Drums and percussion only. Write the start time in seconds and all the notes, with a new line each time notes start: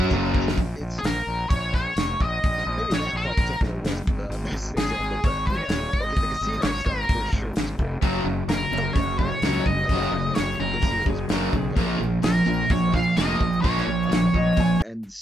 0.11 kick
0.34 kick
0.48 snare
0.58 kick, open hi-hat
1.04 snare, open hi-hat
1.50 kick, open hi-hat
1.74 kick, snare
1.97 snare, open hi-hat
2.20 kick
2.44 kick, open hi-hat
2.58 snare
2.91 snare, open hi-hat
3.37 kick, open hi-hat
3.61 kick, snare
3.85 snare, open hi-hat
4.07 kick
4.32 open hi-hat
4.77 snare, open hi-hat
5.24 kick, open hi-hat
5.47 kick
5.69 snare, open hi-hat
5.93 kick
6.17 kick, open hi-hat
6.62 snare, open hi-hat
6.86 kick
7.09 kick, open hi-hat
7.33 kick
7.56 snare, open hi-hat
7.79 kick
8.02 kick, open hi-hat
8.49 snare, open hi-hat
8.96 kick, open hi-hat
9.19 kick
9.42 snare, open hi-hat
9.66 kick
9.89 kick, open hi-hat
10.35 snare, open hi-hat
10.82 kick, open hi-hat
11.06 kick
11.29 snare, open hi-hat
11.53 kick
11.77 kick, open hi-hat
12.23 snare, open hi-hat
12.70 kick, open hi-hat
12.94 kick, snare
13.17 snare, open hi-hat
13.41 kick
13.64 kick, open hi-hat
13.78 snare
14.12 snare, open hi-hat
14.34 kick
14.57 kick, open hi-hat